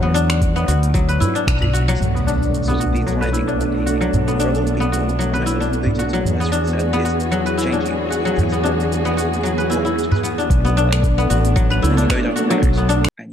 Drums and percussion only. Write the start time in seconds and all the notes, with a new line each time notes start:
0.15 open hi-hat, shaker
0.30 finger snap, open hi-hat, claves, shaker
0.41 kick, open hi-hat, shaker
0.57 shaker
0.68 open hi-hat, shaker
0.83 open hi-hat, shaker
0.94 kick, open hi-hat, shaker
1.09 open hi-hat, shaker
1.21 udu, shaker
1.36 open hi-hat, shaker
1.47 finger snap, kick, open hi-hat, shaker
1.62 udu, claves
1.75 open hi-hat, shaker
1.89 open hi-hat, shaker
2.01 udu, shaker
2.17 shaker
2.28 shaker
2.43 shaker
2.54 shaker
2.69 shaker
2.81 shaker
2.96 shaker
3.08 shaker
3.22 shaker
3.34 shaker
3.48 shaker
3.61 shaker
3.87 shaker
4.02 shaker
4.13 udu, shaker
4.28 shaker
4.40 shaker
4.55 shaker
4.67 shaker
4.82 shaker
4.94 shaker
5.09 shaker
5.21 shaker
5.35 shaker
5.47 shaker
5.62 shaker
5.73 shaker
5.86 udu
6.00 shaker
6.14 shaker
6.25 udu, shaker
6.41 shaker
6.53 shaker
6.67 shaker
6.79 shaker
6.94 shaker
7.06 shaker
7.20 shaker
7.32 shaker
7.47 shaker
7.59 shaker
7.74 shaker
7.86 shaker
8.12 shaker
8.27 shaker
8.38 udu, shaker
8.53 shaker
8.66 shaker
8.80 shaker
8.92 shaker
9.06 shaker
9.18 shaker
9.33 shaker
9.45 shaker
9.60 shaker
9.72 shaker
9.86 shaker
9.99 shaker
10.12 udu
10.25 shaker
10.40 shaker
10.50 kick, open hi-hat, shaker
10.66 shaker
10.78 shaker
10.93 finger snap, open hi-hat, claves, shaker
11.03 kick, open hi-hat, shaker
11.19 shaker
11.30 open hi-hat, shaker
11.45 open hi-hat, shaker
11.57 kick, open hi-hat, shaker
11.72 claves, shaker
11.84 shaker
11.98 open hi-hat, shaker
12.10 finger snap, kick, open hi-hat, shaker
12.37 open hi-hat, shaker
12.51 open hi-hat, shaker
12.63 kick, open hi-hat, shaker
12.78 shaker
12.90 shaker
13.04 finger snap, open hi-hat, claves, shaker